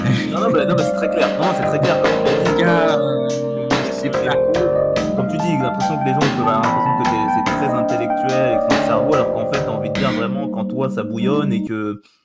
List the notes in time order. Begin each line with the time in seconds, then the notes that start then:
Already playing: F2 G3 A3 D#4
0.36 C5, closed hi-hat
0.60 D5
0.78 F5, closed hi-hat
0.94 F5
1.02 D#5
1.20 G2, snare
1.41 G5, snare
1.62 G1 D#5
1.83 C5, snare
2.04 A1 A#4, snare
2.25 A4, snare
2.45 A#1 A3 C4 D4 A#4, kick, closed hi-hat
2.67 D5
2.88 closed hi-hat
3.30 closed hi-hat
3.70 C2, snare, closed hi-hat
4.13 F1 C5, closed hi-hat
4.35 C5
4.54 G1 D5, kick, closed hi-hat
4.76 D#5
4.96 F1 G3 A3 D#4, kick, closed hi-hat
5.18 F5
5.39 A5, closed hi-hat
5.60 F5
5.80 G5, closed hi-hat
6.01 G5
6.20 G1 F3 A3 B3, snare, closed hi-hat
6.44 A5
6.63 A1 B5, closed hi-hat
6.86 A5
7.04 B1 G5, kick, closed hi-hat
7.19 A5
7.28 G5
7.46 C2 A#3 D4 D#4, kick, closed hi-hat
7.69 D#5
7.89 F5, closed hi-hat
8.10 G5
8.29 D#5, closed hi-hat
8.44 C#5
8.52 D5
8.70 D2, snare, closed hi-hat
8.93 C5
9.12 F1, closed hi-hat
9.53 G1, kick, closed hi-hat
9.95 G3 A#3 D#4, kick, crash
11.20 G3 A3 D#4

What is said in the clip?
non non, mais, c'est très clair. Non non, c'est très clair comme tu l'as dit. Que, euh, comme tu dis, j'ai l'impression que les gens peuvent avoir l'impression que c'est très intellectuel et que dans le cerveau, alors qu'en fait, tu as envie de dire vraiment quand toi ça bouillonne et que,